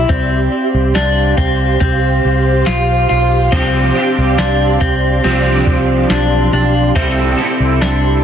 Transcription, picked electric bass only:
0.09 0.47 C2 medium
0.74 0.93 C2 medium
0.95 1.33 C2 medium
1.38 1.76 C2 medium
1.81 2.19 C2 medium
2.25 2.62 C2 medium
2.68 3.05 B1 medium
3.11 3.48 B1 medium
4.18 4.37 C2 medium
4.39 4.76 C2 loud
4.82 5.19 C2 medium
5.25 5.63 C2 medium
5.67 6.05 C2 medium
6.10 6.48 B1 medium
6.53 6.91 B1 medium
6.96 7.33 C2 medium
7.60 7.79 C2 medium

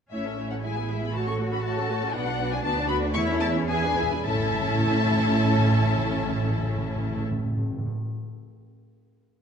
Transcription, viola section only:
0.12 0.24 A3 soft
0.12 0.24 E4 soft
0.25 0.38 C#4 soft
0.37 0.50 A3 soft
0.37 0.50 E4 soft
0.51 0.64 C#4 soft
0.64 0.75 G#3 soft
0.64 0.75 E4 soft
0.76 0.89 B3 soft
0.76 0.89 G#4 soft
0.90 1.02 G#3 soft
0.90 1.02 E4 soft
1.02 1.14 B3 soft
1.02 1.14 G#4 soft
1.15 1.26 A3 soft
1.15 1.26 F#4 soft
1.27 1.40 C#4 soft
1.27 1.40 A4 soft
1.39 1.52 A3 soft
1.39 1.52 F#4 soft
1.51 1.64 C#4 soft
1.51 1.64 A4 soft
1.64 1.76 A3 soft
1.64 1.76 F#4 soft
1.77 1.89 C#4 soft
1.77 1.89 A4 soft
1.89 2.02 A3 soft
1.89 2.02 F#4 soft
2.02 2.14 C#4 soft
2.02 2.15 A4 soft
2.14 2.26 B3 soft
2.14 2.26 F#4 medium
2.27 2.39 D4 medium
2.40 2.52 B3 medium
2.40 2.53 F#4 soft
2.52 2.65 D4 medium
2.64 2.76 B3 medium
2.64 2.76 F#4 medium
2.77 2.90 D4 medium
2.90 3.03 B3 medium
2.90 3.03 F#4 medium
3.03 3.16 D4 medium
3.15 3.28 A3 medium
3.15 3.28 E4 medium
3.28 3.42 C#4 medium
3.41 3.55 A3 medium
3.41 3.55 E4 medium
3.56 3.69 C#4 medium
3.69 3.82 B3 medium
3.69 3.82 E4 medium
3.83 3.97 D4 medium
3.83 3.97 G#4 medium
3.98 4.12 B3 medium
3.98 4.12 E4 medium
4.12 4.26 D4 medium
4.12 4.26 G#4 medium
4.26 7.22 C#4 medium
4.26 7.22 E4 medium

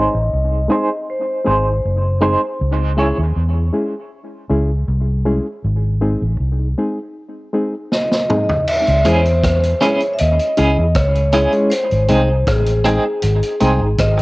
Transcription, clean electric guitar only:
0.00 0.12 D#4 medium
0.00 0.13 G#4 medium
0.00 0.13 C5 medium
0.70 0.89 D#4 medium
0.70 0.89 G#4 medium
0.70 0.89 C5 medium
1.46 1.65 D#4 medium
1.46 1.65 G#4 medium
1.46 1.65 C5 medium
2.22 2.40 D#4 medium
2.22 2.41 G#4 medium
2.22 2.41 C5 medium
2.98 3.16 E4 medium
2.98 3.17 G#4 medium
2.98 3.17 C#5 medium
9.05 9.24 C#4 medium
9.05 9.24 E4 medium
9.05 9.24 G#4 medium
9.81 10.00 C#4 medium
9.81 10.00 E4 medium
9.81 10.00 G#4 medium
10.57 10.76 C#4 medium
10.57 10.76 E4 medium
10.57 10.76 G#4 loud
11.33 11.52 C#4 medium
11.33 11.52 E4 medium
11.33 11.52 G#4 loud
12.09 12.27 C4 medium
12.09 12.28 D#4 medium
12.09 12.28 G#4 medium
12.84 13.03 C4 medium
12.84 13.04 D#4 medium
12.84 13.04 G#4 loud
13.61 13.79 C4 medium
13.61 13.80 D#4 medium
13.61 13.80 G#4 medium
14.18 muted clean electric guitar stroke soft

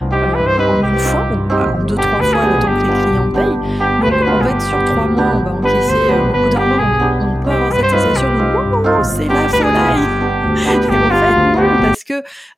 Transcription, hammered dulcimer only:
0.11 0.23 C4 soft
0.11 0.24 D#4 soft
0.11 0.24 G4 medium
0.57 0.69 C4 medium
0.57 0.70 D#4 medium
0.57 0.70 G4 medium
1.04 1.16 C4 medium
1.04 1.16 D#4 soft
1.04 1.17 F4 medium
1.50 1.62 C4 medium
1.50 1.62 D#4 medium
1.50 1.63 G4 medium
1.96 2.08 B3 medium
1.96 2.08 D4 medium
1.96 2.09 G4 medium
2.42 2.54 B3 medium
2.42 2.54 D4 medium
2.42 2.55 G4 medium
2.88 3.00 B3 medium
2.88 3.00 D4 medium
2.88 3.01 F4 medium
3.34 3.46 B3 medium
3.34 3.46 D4 medium
3.34 3.47 G4 medium
3.80 3.92 B3 medium
3.80 3.92 D4 soft
3.80 3.92 G4 medium
4.26 4.38 B3 medium
4.26 4.38 D4 medium
4.26 4.38 F4 medium
4.71 4.83 B3 medium
4.71 4.84 D4 soft
4.71 4.84 G4 medium
5.17 5.29 B3 medium
5.17 5.29 D4 medium
5.17 5.30 G4 medium
5.62 5.75 B3 medium
5.62 5.75 D4 soft
5.62 5.75 G4 medium
6.08 6.20 B3 medium
6.08 6.21 D4 medium
6.08 6.21 G4 medium
6.55 6.66 B3 medium
6.55 6.67 D4 soft
6.55 6.67 G4 soft
7.00 7.12 B3 medium
7.00 7.12 D4 medium
7.00 7.13 G4 medium
7.44 7.57 C4 medium
7.44 7.58 D#4 soft
7.44 7.58 G4 soft
7.91 8.03 C4 medium
7.91 8.04 D#4 medium
7.91 8.04 F4 medium
8.38 8.49 C4 medium
8.38 8.50 D#4 soft
8.38 8.50 F4 medium
8.84 8.95 C4 medium
8.84 8.96 D#4 medium
8.84 8.96 F4 medium
9.29 9.40 B3 medium
9.29 9.41 D4 medium
9.29 9.41 G4 medium
9.75 9.86 B3 medium
9.75 9.87 D4 medium
9.75 9.87 F4 medium
10.21 10.32 B3 medium
10.21 10.32 D4 soft
10.21 10.33 G4 medium
10.65 10.77 B3 medium
10.65 10.78 D4 medium
10.65 10.78 G4 medium
11.11 11.23 B3 medium
11.11 11.23 D4 soft
11.11 11.23 G4 medium
11.56 11.68 B3 medium
11.56 11.68 D4 medium
11.56 11.69 G4 medium

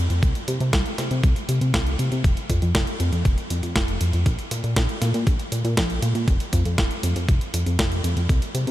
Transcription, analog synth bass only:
0.10 0.21 F2 medium
0.23 0.34 C2 medium
0.48 0.59 C3 loud
0.61 0.72 C3 medium
0.73 0.84 C2 medium
0.98 1.10 C3 loud
1.11 1.22 C3 medium
1.24 1.35 C2 medium
1.49 1.60 C3 medium
1.61 1.73 C3 medium
1.74 1.96 C2 medium
1.99 2.10 C3 medium
2.12 2.23 C3 medium
2.24 2.36 F1 loud
2.50 2.61 F2 loud
2.62 2.73 F2 medium
2.75 2.86 F1 medium
3.00 3.11 F2 loud
3.13 3.24 F2 medium
3.25 3.36 F1 medium
3.50 3.62 F2 medium
3.63 3.74 F2 medium
3.76 3.98 F1 medium
4.01 4.12 F2 medium
4.13 4.25 F2 medium
4.26 4.37 A#1 loud
4.51 4.62 A#2 loud
4.64 4.75 A#2 medium
4.76 4.88 A#1 medium
5.02 5.13 A#2 loud
5.14 5.25 A#2 medium
5.27 5.38 A#1 medium
5.52 5.63 A#2 medium
5.65 5.76 A#2 medium
5.77 6.00 A#1 medium
6.02 6.14 A#2 medium
6.15 6.26 A#2 medium
6.28 6.39 F1 loud
6.53 6.64 F2 loud
6.65 6.77 F2 medium
6.78 6.89 F1 medium
7.03 7.15 F2 loud
7.16 7.27 F2 medium
7.29 7.40 F1 medium
7.54 7.65 F2 medium
7.66 7.78 F2 medium
7.79 8.01 F1 medium
8.04 8.15 F2 medium
8.17 8.28 F2 medium
8.29 8.41 C2 medium
8.55 8.66 C3 loud

